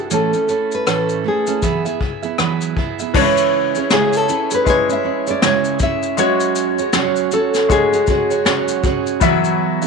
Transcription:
Already playing: D4 E4 G#4 A4
0.02 F#4
0.11 A2 E3 A3 C#4 E4 A4, shaker
0.33 A3 C#4 E4 A4, shaker
0.48 A3 C#4 E4 A4, shaker
0.72 B4, shaker
0.86 A2 E3 A3 C#4 E4 A4, cross-stick, shaker
1.09 shaker
1.24 A3 C#4 E4 G#4 A4
1.47 A3 C#4 E4 A4, shaker
1.62 E3 F#3 B3 E4 G#4 E5, kick, shaker
1.85 B3 E4 G#4 E5, shaker
2.00 B3 E4 G#4 E5, kick
2.22 B3 E4 G#4 E5, shaker
2.38 E3 F#3 B3 E4 G#4 E5, cross-stick, shaker
2.61 shaker
2.77 B3 E4 G#4 E5, kick
2.99 B3 E4 G#4 E5, shaker
3.14 C#3 E3 G#3 C#4 D4 E4 G#4 C#5, kick, crash
3.21 E4
3.37 shaker
3.75 C#4 E4 G#4 C#5, shaker
3.90 C#3 G#3 C#4 E4 G#4 C#5, snare, shaker
4.13 A4, shaker
4.29 C#4 E4 G#4 C#5, shaker
4.51 C#4 E4 G#4 B4 C#5, shaker
4.65 G#3 E4 G#4, kick, shaker
4.70 C#5
4.89 C#4 E4 G#4 C#5, shaker
4.93 E5
5.03 C#4 E4 G#4 C#5
5.27 C#4 E4 G#4 C#5 D5, shaker
5.42 C#3 G#3 C#4 E4 G#4 C#5, snare, shaker
5.65 shaker
5.79 C#4 E4 G#4 C#5 E5, kick, shaker
6.03 shaker
6.17 F#3 G#3 C#4 F#4 G#4 C#5, shaker
6.40 shaker
6.56 shaker
6.78 F#4 G#4 C#5, shaker
6.93 F#3 C#4 F#4 G#4 C#5, snare, shaker
7.16 shaker
7.32 C#4 F#4 A4 C#5, shaker
7.54 snare, shaker
7.68 G#3 F#4 G#4 C#5, kick, shaker
7.92 F#4 G#4 C#5, shaker
8.07 C#4 F#4 G#4 C#5, kick, shaker
8.30 F#4 G#4 C#5, shaker
8.45 F#3 C#4 F#4 G#4 C#5, snare, shaker
8.68 shaker
8.83 C#4 F#4 G#4 C#5, kick, shaker
9.07 shaker
9.20 E3 F#3 G3 B3 E4 F#4 G#4 E5, kick, shaker
9.27 F#3
9.44 shaker
9.81 B3 E4 G#4 E5, shaker

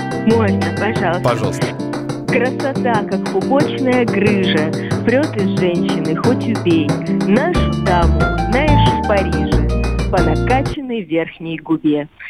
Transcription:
Already playing: C3 G4
0.11 G3 A#3 E4, pandeiro
0.30 G2, pandeiro
0.47 G3 A#3 E4, pandeiro
0.61 G4, pandeiro
0.77 A3 D4 F4, pandeiro
0.96 C3, pandeiro
1.13 pandeiro
1.28 E4, pandeiro
1.42 A3 D4 F4, pandeiro
1.61 C3, pandeiro
1.79 A3 D4 F4, pandeiro
1.93 pandeiro
2.09 pandeiro
2.27 A#2 G3 D4 F4, pandeiro
2.45 pandeiro
2.60 pandeiro
2.75 G3 D4 F4, pandeiro
2.94 F3, pandeiro
3.11 G3 D4 F4, pandeiro
3.26 pandeiro
3.41 G3 D4 F4, pandeiro
3.59 A#2, pandeiro
3.78 pandeiro
3.92 pandeiro
4.06 G3 D4 F4, pandeiro
4.25 A#2, pandeiro
4.42 G3 D4 F4, pandeiro
4.57 pandeiro
4.73 pandeiro
4.91 A2 G3 C#4 E4, pandeiro
5.09 pandeiro
5.23 pandeiro
5.39 G3 C#4 E4, pandeiro
5.57 E3, pandeiro
5.75 G3 C#4 E4, pandeiro
5.89 pandeiro
6.05 pandeiro
6.24 A2 G3 C#4 E4, pandeiro
6.41 pandeiro
6.55 pandeiro
6.70 G3 C#4 E4, pandeiro
6.89 E3, pandeiro
7.06 G3 C#4 E4, pandeiro
7.21 pandeiro
7.36 pandeiro
7.54 D2 D3 F3 A3 E4 D5, pandeiro
7.72 pandeiro
7.86 E5, pandeiro
8.02 D2 F3 A3 E4, pandeiro
8.20 A1 A2 F5, pandeiro
8.38 F3 A3 E4 G5, pandeiro
8.52 pandeiro
8.67 A1 G3 A#3 D4 A5, pandeiro
8.86 D#2 D#3, pandeiro
9.03 G5, pandeiro
9.17 pandeiro
9.32 G3 A#3 D4 G5, pandeiro
9.52 A#1 A#2, pandeiro
9.69 G3 A#3 D#5, pandeiro
9.84 pandeiro
9.99 D5, pandeiro
10.17 A#1 A#2 F3 C4 F4 F5, pandeiro
10.36 pandeiro
10.50 F3 C4 F4, pandeiro
10.65 A#1, pandeiro

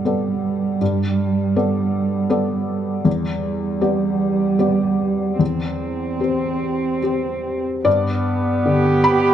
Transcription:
Already playing: G2 G3 B3 A4 D5
0.05 B3 A4 D5
0.81 G2
1.56 B3 A4 D5
2.30 B3 A4 D5
3.05 E2 G3
3.81 B3 G4 D5
4.59 B3 G4 D5
5.39 E2 C4
6.20 C4 G4 C5
7.03 C4 G4 C5
7.85 G2 B3 D5
8.65 D3 G4
9.04 B5

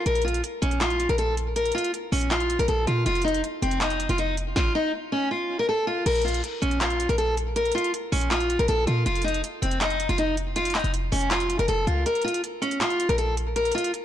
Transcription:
0.06 A#1 A#4, closed hi-hat
0.15 closed hi-hat
0.22 F4, closed hi-hat
0.28 closed hi-hat
0.34 closed hi-hat
0.44 closed hi-hat
0.62 A#1 C#4, closed hi-hat
0.71 closed hi-hat
0.81 F4, clap, closed hi-hat
0.90 closed hi-hat
1.00 closed hi-hat
1.09 A#1 A#4, closed hi-hat
1.18 A4, closed hi-hat
1.37 closed hi-hat
1.56 A#4, closed hi-hat
1.65 closed hi-hat
1.72 F4, closed hi-hat
1.78 closed hi-hat
1.84 closed hi-hat
1.94 closed hi-hat
2.12 A#1 C#4, open hi-hat
2.21 closed hi-hat
2.31 F4, clap, closed hi-hat
2.40 closed hi-hat
2.50 closed hi-hat
2.59 A#1 A#4, closed hi-hat
2.68 A#1 A4, closed hi-hat
2.87 A#2 F4, closed hi-hat
3.06 F1 F4, closed hi-hat
3.15 closed hi-hat
3.22 D#4, closed hi-hat
3.28 closed hi-hat
3.34 closed hi-hat
3.44 closed hi-hat
3.62 F1 C4, closed hi-hat
3.71 closed hi-hat
3.81 D#4, clap, closed hi-hat
3.90 closed hi-hat
4.00 closed hi-hat
4.09 F1 F4, closed hi-hat
4.18 D#4, closed hi-hat
4.37 closed hi-hat
4.56 F4, kick, snare
4.75 D#4
5.12 C#4
5.31 F4
5.59 A#4
5.69 A4
5.87 F4
6.06 A#1 A#4, closed hi-hat, crash
6.15 closed hi-hat
6.22 F4, closed hi-hat
6.28 closed hi-hat
6.34 closed hi-hat
6.44 closed hi-hat
6.62 A#1 C#4, closed hi-hat
6.71 closed hi-hat
6.81 F4, clap, closed hi-hat
6.90 closed hi-hat
7.00 closed hi-hat
7.09 A#1 A#4, closed hi-hat
7.18 A4, closed hi-hat
7.37 closed hi-hat
7.56 A#4, closed hi-hat
7.65 closed hi-hat
7.72 F4, closed hi-hat
7.78 closed hi-hat
7.84 closed hi-hat
7.94 closed hi-hat
8.12 A#1 C#4, open hi-hat
8.21 closed hi-hat
8.31 F4, clap, closed hi-hat
8.40 closed hi-hat
8.50 closed hi-hat
8.59 A#1 A#4, closed hi-hat
8.68 A#1 A4, closed hi-hat
8.87 A#2 F4, closed hi-hat
9.06 F1 F4, closed hi-hat
9.15 closed hi-hat
9.22 D#4, closed hi-hat
9.28 closed hi-hat
9.34 closed hi-hat
9.44 closed hi-hat
9.62 F1 C4, closed hi-hat
9.71 closed hi-hat
9.81 D#4, clap, closed hi-hat
9.90 closed hi-hat
10.00 closed hi-hat
10.09 F1 F4, closed hi-hat
10.18 D#4, closed hi-hat
10.37 closed hi-hat
10.56 F4, closed hi-hat
10.65 closed hi-hat
10.70 closed hi-hat
10.75 D#4, clap
10.79 closed hi-hat
10.84 F1, closed hi-hat
10.94 closed hi-hat
11.12 F1 C#4, open hi-hat
11.21 closed hi-hat
11.31 F4, clap, closed hi-hat
11.40 closed hi-hat
11.50 closed hi-hat
11.59 F1 A#4, closed hi-hat
11.68 F1 A4, closed hi-hat
11.87 C#2 F4, closed hi-hat
12.06 A#4, closed hi-hat
12.15 closed hi-hat
12.22 F4, closed hi-hat
12.28 closed hi-hat
12.34 closed hi-hat
12.44 closed hi-hat
12.62 C#4, closed hi-hat
12.71 closed hi-hat
12.81 F4, clap, closed hi-hat
12.90 closed hi-hat
13.00 closed hi-hat
13.09 A#1 A#4, closed hi-hat
13.18 A4, closed hi-hat
13.37 closed hi-hat
13.56 A#4, closed hi-hat
13.65 closed hi-hat
13.72 F4, closed hi-hat
13.78 closed hi-hat
13.84 closed hi-hat
13.94 closed hi-hat

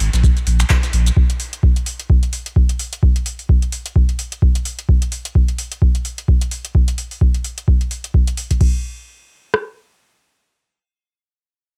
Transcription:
0.00 G#1, closed hi-hat, open hi-hat
0.13 A#1, snare, closed hi-hat, maracas
0.24 kick, closed hi-hat, maracas
0.37 closed hi-hat, maracas
0.47 A#1, closed hi-hat, open hi-hat
0.60 finger snap, closed hi-hat, maracas
0.70 kick, snare, clap, closed hi-hat, maracas
0.83 snare, closed hi-hat, maracas
0.93 A#1, closed hi-hat, open hi-hat
1.06 closed hi-hat, maracas
1.17 kick
1.30 closed hi-hat
1.40 open hi-hat
1.53 closed hi-hat
1.63 kick
1.76 closed hi-hat
1.86 open hi-hat
2.00 closed hi-hat
2.10 kick
2.23 closed hi-hat
2.33 open hi-hat
2.46 closed hi-hat
2.56 kick
2.69 closed hi-hat
2.79 open hi-hat
2.93 closed hi-hat
3.03 kick
3.16 closed hi-hat
3.26 open hi-hat
3.39 open hi-hat
3.49 kick
3.62 closed hi-hat
3.72 open hi-hat
3.86 closed hi-hat
3.96 kick
4.09 closed hi-hat
4.19 open hi-hat
4.32 closed hi-hat
4.42 kick
4.55 closed hi-hat
4.65 open hi-hat
4.79 closed hi-hat
4.89 kick
5.02 closed hi-hat
5.12 open hi-hat
5.25 closed hi-hat
5.35 kick
5.48 closed hi-hat
5.58 open hi-hat
5.72 closed hi-hat
5.82 kick
5.95 closed hi-hat
6.05 open hi-hat
6.18 closed hi-hat
6.28 kick
6.41 closed hi-hat
6.51 open hi-hat
6.65 closed hi-hat
6.75 kick
6.88 closed hi-hat
6.98 open hi-hat
7.11 open hi-hat
7.21 kick
7.34 closed hi-hat
7.44 open hi-hat
7.58 closed hi-hat
7.68 kick
7.81 closed hi-hat
7.91 open hi-hat
8.04 closed hi-hat
8.14 kick
8.27 closed hi-hat
8.37 open hi-hat
8.51 kick, closed hi-hat
8.61 kick, crash
9.54 cross-stick

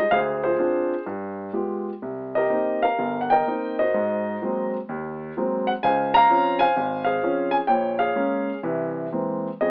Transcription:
0.11 D2 G#4 C5 F5
0.44 F4 G#4 C5
0.58 C4 D4 F4
1.06 G2
1.53 G#3 B3 F4 G4
2.02 C2
2.35 G4 A#4 D#5
2.50 A#3 C4 D#4
2.83 A#4 F5
2.99 G1
3.21 F#5
3.30 A#4 D#5 G5
3.47 A#3 C4 D#4
3.79 F#4 C5 D#5
3.94 G#2
4.42 F#3 G#3 A#3 C4
4.89 D#2
5.37 F#3 G#3 A#3 C4
5.67 F#5
5.83 C#2 C5 F5 G#5
6.14 F5 A#5
6.30 F3 C4 C#4
6.59 C5 F5 G#5
6.77 G#1
7.05 G#4 C5 F5
7.23 F3 C4 C#4
7.51 G#5
7.67 A#1 A#2 C#5 G5
7.99 G#4 C#5 F5
8.16 G#3 A#3 C#4
8.63 C2 E3
9.12 E3 G#3 A#3 C4
9.61 F2 G#4 D#5

